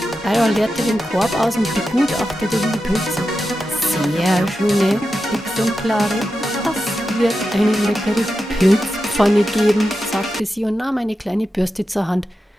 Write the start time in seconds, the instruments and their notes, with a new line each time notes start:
Already playing: riser
0.02 acid bass F4, supersaw synth A#4, closed hi-hat
0.13 acid bass D#3, supersaw synth A#4 C#5, kick, closed hi-hat
0.23 acid bass A#3, supersaw synth A#4
0.34 acid bass D#3, supersaw synth C#4 A#4, open hi-hat
0.45 acid bass D#4, closed hi-hat
0.56 acid bass D#3, kick, closed hi-hat
0.67 acid bass F4
0.78 acid bass D#3, open hi-hat
0.89 acid bass A#3, closed hi-hat
0.99 acid bass D#3, supersaw synth D#5 F#5, kick, closed hi-hat
1.10 acid bass D#4, supersaw synth B4
1.21 acid bass D#3, supersaw synth B4, open hi-hat
1.32 acid bass F#4, supersaw synth B4 D#5, closed hi-hat
1.43 acid bass D#3, supersaw synth B4, kick, closed hi-hat
1.54 acid bass B3, supersaw synth B4
1.65 acid bass D#3, supersaw synth B4, open hi-hat
1.76 acid bass D#4, supersaw synth C#5 F5, closed hi-hat
1.87 acid bass D#3, supersaw synth B4, kick, closed hi-hat
1.97 acid bass F#4, supersaw synth D#5 F#5
2.08 acid bass D#3, supersaw synth B4, open hi-hat
2.19 acid bass B3, supersaw synth B4, closed hi-hat
2.30 acid bass D#3, supersaw synth D#5 F#5, kick, closed hi-hat
2.41 acid bass D#4, supersaw synth B4
2.52 acid bass D#3, supersaw synth B4, open hi-hat
2.63 acid bass F#4, supersaw synth D#5 F#5, closed hi-hat
2.73 acid bass D#3, supersaw synth B4, kick, closed hi-hat
2.85 acid bass B3, supersaw synth B4
2.95 acid bass D#3, supersaw synth D#5 F#5, kick, open hi-hat
3.06 acid bass D#4, supersaw synth B4, closed hi-hat
3.17 acid bass D#3, supersaw synth B4, kick, closed hi-hat
3.28 acid bass F#4, supersaw synth A#4 C#5
3.39 acid bass D#3, supersaw synth B4, open hi-hat
3.50 acid bass B3, supersaw synth B4, closed hi-hat
3.60 acid bass D#3, supersaw synth D#4 B4, kick, closed hi-hat
3.71 acid bass D#4, supersaw synth B4
3.82 supersaw synth D#4 B4, acid bass F#4, open hi-hat
3.93 acid bass F#3, closed hi-hat
4.04 kick, closed hi-hat
4.15 acid bass F#3
4.26 acid bass F#3, open hi-hat
4.37 acid bass D#3, closed hi-hat
4.47 acid bass C#3, supersaw synth F5 G#5, kick, snare, closed hi-hat
4.58 acid bass C#4, supersaw synth C#5
4.69 acid bass C#3, supersaw synth C#5, open hi-hat
4.80 acid bass G#3, supersaw synth C#5 F5, snare, closed hi-hat
4.91 acid bass C#3, supersaw synth C#5, kick, closed hi-hat, high conga
5.02 acid bass A#3, supersaw synth C#5, high conga
5.13 acid bass C#3, supersaw synth C#5, snare, open hi-hat
5.24 acid bass C#4, supersaw synth A#4 F#5, closed hi-hat
5.34 acid bass C#3, supersaw synth C#5, kick, snare, closed hi-hat, high conga
5.45 acid bass G#3, supersaw synth A#4 F#5
5.56 acid bass C#3, supersaw synth C#5, open hi-hat
5.67 acid bass A#3, supersaw synth C#5, closed hi-hat
5.78 acid bass C#3, supersaw synth F5 G#5, kick, closed hi-hat
5.89 acid bass C#4, supersaw synth C#5
6.00 acid bass C#3, supersaw synth C#5, snare, open hi-hat
6.11 acid bass G#3, supersaw synth F5 G#5, closed hi-hat
6.21 acid bass C#3, supersaw synth C#5, kick, snare, closed hi-hat
6.32 acid bass A#3, supersaw synth C#5
6.43 acid bass C#3, supersaw synth A#4 F#5, kick, open hi-hat
6.54 acid bass C#4, supersaw synth C#5, closed hi-hat
6.65 acid bass C#3, supersaw synth C#5, kick, closed hi-hat, high conga
6.76 acid bass G#3, supersaw synth A#4 F#5, high conga
6.87 acid bass C#3, supersaw synth C#5, snare, open hi-hat
6.98 acid bass A#3, supersaw synth C#5, closed hi-hat
7.08 acid bass C#3, supersaw synth C#5 F5, kick, snare, closed hi-hat
7.19 acid bass C#4, supersaw synth C#5
7.30 acid bass C#3, supersaw synth F#4 D#5, open hi-hat
7.41 acid bass G#3, snare, closed hi-hat
7.52 acid bass C#3, kick, closed hi-hat
7.63 acid bass A#3
7.74 acid bass C#3, snare, open hi-hat
7.85 acid bass C#4, closed hi-hat
7.95 acid bass D3, supersaw synth F5 G#5, kick, snare, closed hi-hat
8.06 acid bass G#3, supersaw synth A#4
8.17 acid bass D3, supersaw synth A#4, snare, open hi-hat
8.28 acid bass A#3, supersaw synth D5 F5, closed hi-hat
8.39 acid bass D3, supersaw synth A#4, kick, snare, closed hi-hat, high conga
8.50 acid bass D4, supersaw synth A#4, high conga
8.61 acid bass D3, supersaw synth A#4, snare, open hi-hat
8.71 acid bass G#3, supersaw synth D5 F#5, closed hi-hat
8.82 acid bass D3, supersaw synth A#4, kick, snare, closed hi-hat, high conga
8.93 acid bass A#3, supersaw synth D5 F5
9.04 acid bass D3, supersaw synth A#4, snare, open hi-hat
9.15 acid bass D4, supersaw synth A#4, closed hi-hat
9.26 acid bass D3, supersaw synth F5 G#5, kick, snare, closed hi-hat
9.37 acid bass G#3, supersaw synth A#4
9.47 acid bass D3, supersaw synth A#4, snare, open hi-hat
9.58 acid bass A#3, supersaw synth F5 G#5, closed hi-hat
9.69 acid bass D3, supersaw synth A#4, kick, snare, closed hi-hat
9.80 acid bass D4, supersaw synth A#4, snare
9.91 acid bass D3, supersaw synth D5 F5, kick, snare, open hi-hat, high conga
10.02 acid bass G#3, supersaw synth A#4, snare, closed hi-hat
10.13 acid bass D3, supersaw synth A#4, kick, snare, closed hi-hat, high conga
10.23 acid bass A#3, supersaw synth D5 F5, snare, high conga
10.34 acid bass D3, supersaw synth A#4, snare, open hi-hat